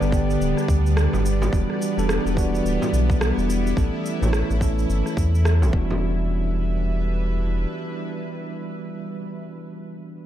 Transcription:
0.00 0.37 G1 medium
0.00 0.10 D3 medium
0.00 0.11 G3 medium
0.00 3.73 G3 medium
0.00 0.12 B3 medium
0.00 1.49 B3 medium
0.00 0.14 D4 medium
0.00 1.49 D4 medium
0.00 0.14 G4 medium
0.00 0.10 B4 medium
0.00 3.73 D5 medium
0.00 cabasa soft
0.10 1.49 D3 medium
0.10 1.49 G3 medium
0.10 1.50 B3 medium
0.10 1.50 D4 medium
0.10 1.51 G4 medium
0.10 kick loud
0.10 cabasa medium
0.30 cabasa soft
0.40 0.54 D1 loud
0.40 cabasa soft
0.57 cross-stick soft
0.57 cabasa soft
0.68 1.08 D2 medium
0.68 kick loud
0.68 cabasa medium
0.86 cabasa soft
0.97 cross-stick medium
0.97 cabasa soft
1.13 1.49 G1 medium
1.13 frame drum medium
1.13 cabasa soft
1.26 cabasa medium
1.42 frame drum loud
1.42 cabasa soft
1.52 1.66 E1 loud
1.52 1.93 E3 medium
1.52 1.93 G3 medium
1.52 3.75 B3 medium
1.52 1.93 B3 medium
1.52 1.94 D4 medium
1.52 5.69 E4 medium
1.52 1.94 F#4 medium
1.52 kick loud
1.52 cabasa soft
1.70 cross-stick soft
1.82 cabasa medium
1.97 2.19 E1 medium
1.97 2.34 E3 medium
1.97 2.34 G3 medium
1.97 2.34 B3 medium
1.97 2.34 D4 medium
1.97 2.35 A4 medium
1.97 cabasa soft
2.09 cross-stick medium
2.09 cabasa soft
2.25 2.61 E1 medium
2.25 cabasa soft
2.35 3.73 E3 medium
2.35 3.74 G3 medium
2.35 3.74 B3 medium
2.35 3.75 D4 medium
2.35 kick loud
2.35 cabasa medium
2.39 3.75 F#4 medium
2.55 cabasa soft
2.65 2.78 D1 medium
2.65 cabasa soft
2.82 frame drum medium
2.82 cabasa soft
2.93 3.32 B1 medium
2.93 cabasa medium
3.10 kick loud
3.10 cabasa soft
3.21 cross-stick medium
3.21 cabasa soft
3.37 3.73 E1 medium
3.37 cabasa soft
3.50 cabasa medium
3.67 cabasa soft
3.76 3.90 A1 medium
3.76 4.17 E3 medium
3.76 4.18 A3 medium
3.76 5.71 C#4 medium
3.76 4.18 C#4 medium
3.76 4.18 E4 medium
3.76 5.71 A4 medium
3.76 4.18 A4 medium
3.76 5.71 E5 medium
3.76 kick loud
3.76 cabasa soft
4.06 cabasa medium
4.21 4.43 A1 loud
4.21 4.58 E3 medium
4.21 4.58 A3 medium
4.21 4.58 C#4 medium
4.21 4.59 E4 medium
4.21 4.59 C#5 medium
4.21 frame drum medium
4.21 cabasa soft
4.33 cross-stick medium
4.33 cabasa soft
4.50 4.85 A1 medium
4.50 cabasa soft
4.59 5.69 E3 medium
4.59 5.73 A3 medium
4.59 5.73 C#4 medium
4.59 5.74 E4 medium
4.59 kick medium
4.59 cabasa medium
4.63 5.74 A4 medium
4.79 cabasa soft
4.89 5.03 G1 loud
4.89 cabasa soft
5.06 cross-stick soft
5.06 cabasa soft
5.17 5.63 E2 medium
5.17 kick loud
5.17 cabasa medium
5.35 cabasa soft
5.45 cross-stick medium
5.45 cabasa soft
5.62 5.71 A1 medium
5.62 frame drum medium
5.62 cabasa soft
5.70 7.65 E1 medium
5.70 9.12 E3 medium
5.70 9.13 G3 medium
5.70 9.02 G3 medium
5.70 9.15 B3 medium
5.70 9.02 D4 medium
5.70 9.02 E4 medium
5.70 9.02 B4 medium
5.70 9.02 E5 medium
5.70 kick loud
5.75 9.16 D4 medium
5.75 9.18 F#4 medium
5.91 frame drum medium

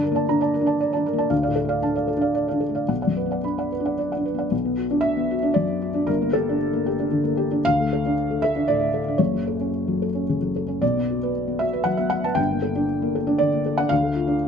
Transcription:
0.00 1.27 G2 medium
0.00 0.22 D3 medium
0.00 0.24 A#4 medium
0.00 0.15 D5 medium
0.00 0.16 A5 medium
0.12 0.39 A#3 medium
0.12 0.27 D5 medium
0.16 0.28 A5 medium
0.29 0.56 D4 medium
0.29 0.49 A#5 medium
0.41 0.53 D5 medium
0.41 0.53 A5 medium
0.54 0.74 A#4 medium
0.61 0.89 D4 medium
0.66 0.78 D5 medium
0.66 0.78 A5 medium
0.81 0.91 D5 medium
0.93 1.24 D4 medium
0.93 1.04 D5 medium
0.93 1.04 A5 medium
1.06 1.26 A#4 medium
1.13 1.31 A#3 medium
1.18 1.30 D5 medium
1.18 1.30 A5 medium
1.30 2.86 D2 medium
1.30 1.42 F5 medium
1.43 1.55 D5 medium
1.43 1.55 F5 medium
1.47 1.76 A2 medium
1.56 1.77 A4 medium
1.65 1.93 A3 medium
1.65 1.81 D5 medium
1.69 1.81 F5 medium
1.82 2.11 D4 medium
1.82 2.04 A5 medium
1.95 2.08 D5 medium
1.95 2.08 F5 medium
2.08 2.30 A4 medium
2.17 2.46 D4 medium
2.21 2.33 D5 medium
2.21 2.34 F5 medium
2.35 2.46 D5 medium
2.48 2.61 D5 soft
2.48 2.61 F5 soft
2.52 2.82 D4 medium
2.60 2.83 A4 soft
2.69 2.89 A3 soft
2.75 2.88 D5 soft
2.75 2.88 F5 soft
2.88 4.48 B1 medium
2.88 3.01 F#5 medium
3.02 3.15 D5 soft
3.02 3.15 F#5 soft
3.07 3.37 F#2 soft
3.17 3.39 B4 medium
3.26 3.55 B3 soft
3.31 3.43 D5 soft
3.31 3.44 F#5 medium
3.44 3.73 D4 soft
3.44 3.66 B5 soft
3.58 3.70 D5 soft
3.58 3.71 F#5 medium
3.72 3.94 B4 soft
3.80 4.09 D4 soft
3.85 3.97 D5 soft
3.85 3.98 F#5 soft
3.98 4.11 D5 medium
4.12 4.24 D5 soft
4.12 4.24 F#5 soft
4.17 4.45 D4 soft
4.25 4.47 B4 soft
4.34 4.52 B3 soft
4.34 4.51 D5 soft
4.39 4.51 F#5 soft
4.51 6.04 B1 medium
4.65 4.86 B3 medium
4.77 4.99 F#4 medium
4.91 5.33 D4 medium
5.01 5.55 E5 loud
5.17 5.38 B3 medium
5.31 5.52 F#4 medium
5.43 5.64 D4 medium
5.54 5.77 F#2 medium
5.54 6.07 D5 medium
5.68 5.89 B3 medium
5.82 6.03 F#4 medium
5.94 6.08 D4 medium
6.07 7.59 G1 medium
6.07 7.60 G2 medium
6.07 6.33 A#4 medium
6.22 6.42 A#3 medium
6.33 6.55 G4 medium
6.33 7.63 A4 loud
6.49 6.88 D4 medium
6.73 6.93 A#3 medium
6.86 7.06 G4 medium
7.00 7.19 D4 medium
7.11 7.32 D3 medium
7.24 7.45 A#3 medium
7.37 7.59 G4 medium
7.51 7.64 D4 medium
7.65 9.16 D2 medium
7.65 8.41 F5 loud
7.80 7.99 A3 medium
7.93 8.12 A4 medium
8.06 8.44 D4 medium
8.31 8.49 A3 medium
8.42 8.63 A4 medium
8.42 8.67 E5 loud
8.56 8.75 D4 medium
8.68 8.88 A2 medium
8.68 9.19 D5 medium
8.81 9.01 A3 medium
8.94 9.14 A4 medium
9.08 9.20 D4 soft
9.18 10.78 F#1 medium
9.18 10.78 F#2 medium
9.18 10.27 C#5 medium
9.34 9.55 F#3 soft
9.47 9.68 A4 medium
9.61 10.04 C#4 soft
9.88 10.09 F#3 medium
10.02 10.23 A4 soft
10.15 10.36 C#4 soft
10.29 10.50 C#3 medium
10.42 10.63 F#3 soft
10.56 10.77 A4 soft
10.68 10.82 C#4 soft
10.82 12.34 B1 medium
10.82 12.34 B2 medium
10.82 11.60 D5 medium
10.97 11.17 B3 soft
11.10 11.30 F#4 soft
11.23 11.64 B4 medium
11.47 11.68 B3 soft
11.59 11.81 F#4 medium
11.59 11.86 E5 medium
11.73 11.94 B4 medium
11.84 12.06 F#3 medium
11.84 11.98 F#5 loud
11.97 12.19 B3 soft
11.97 12.11 E5 medium
12.10 12.32 F#4 soft
12.10 12.24 F#5 medium
12.24 12.38 B4 medium
12.24 12.37 A5 medium
12.35 13.85 G1 medium
12.35 13.86 G2 medium
12.35 13.38 G5 loud
12.51 12.71 A#3 soft
12.62 12.83 A4 medium
12.75 13.17 D4 medium
13.02 13.22 A#3 medium
13.15 13.35 A4 medium
13.27 13.47 D4 medium
13.38 13.60 D3 medium
13.38 13.77 D5 loud
13.53 13.73 A#3 soft
13.66 13.86 A4 medium
13.78 13.91 D4 medium
13.78 13.90 F#5 loud
13.89 14.47 D2 medium
13.89 14.47 F5 loud
14.03 14.23 A3 medium
14.15 14.36 F4 medium
14.27 14.47 D4 medium

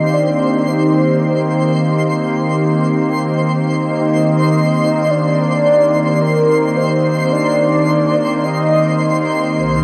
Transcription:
0.00 9.84 D#3 medium
0.00 9.84 A#3 medium
0.00 9.84 C4 medium
0.00 9.57 D#4 medium
0.00 9.57 G4 medium
0.00 9.58 C5 medium
0.00 0.15 D#5 loud
0.00 9.58 C6 medium
0.13 0.70 D5 medium
0.68 2.35 C5 medium
4.01 5.12 D#5 loud
5.11 6.23 D5 loud
6.22 6.78 A#4 loud
6.77 7.34 C5 loud
7.33 8.47 D5 loud
8.45 9.29 D#5 medium
9.55 9.84 C2 medium
9.55 9.84 C5 medium
9.55 9.84 C6 medium
9.77 9.84 F3 medium

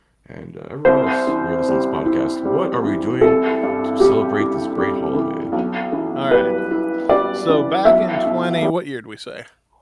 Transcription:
0.85 3.18 C2 soft
0.85 3.21 C5 medium
1.27 1.91 E3 soft
1.69 2.31 G3 soft
2.06 2.68 E4 soft
2.45 3.07 G3 soft
2.84 3.46 E3 soft
3.21 5.49 C2 soft
3.21 4.00 A4 medium
3.63 4.24 G2 soft
4.00 4.62 G3 soft
4.00 5.15 G4 soft
4.40 5.00 E4 soft
4.77 5.38 G3 soft
5.14 5.53 E3 soft
5.52 7.82 B1 soft
5.92 6.55 E3 soft
6.31 6.94 G3 soft
6.31 7.09 B4 medium
6.71 7.33 E4 soft
7.09 7.72 G3 soft
7.09 7.87 D5 medium
7.49 8.10 E3 soft
7.85 8.70 B1 soft
7.85 8.70 E5 medium
8.25 8.70 B2 soft
8.62 8.70 G3 soft

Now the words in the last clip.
and uh, everywhere else where you listen to this podcast, what are we doing to celebrate this great holiday? All right. So back in 20, what year did we say?